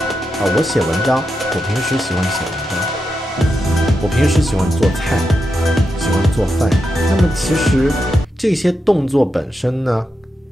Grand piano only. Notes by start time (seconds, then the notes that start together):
0.10 F#6
0.46 F#6
0.58 F#6
0.93 F#6
1.05 F#6
1.40 F#6
1.52 F#6
1.76 F#6
1.99 F#6
2.23 F#6
2.46 F#6
2.70 F#6
3.41 G6
3.76 G6
4.12 G6
4.83 A6
4.95 G6
5.06 A6
5.30 G6
5.65 G6
6.01 G6
6.72 A6
6.84 G6
6.95 A6
7.19 F#6
7.54 F#6
7.90 F#6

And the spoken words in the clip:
啊，我写文章，我平时喜欢写文章，我平时喜欢做菜，喜欢做饭。那么其实这些动作本身呢，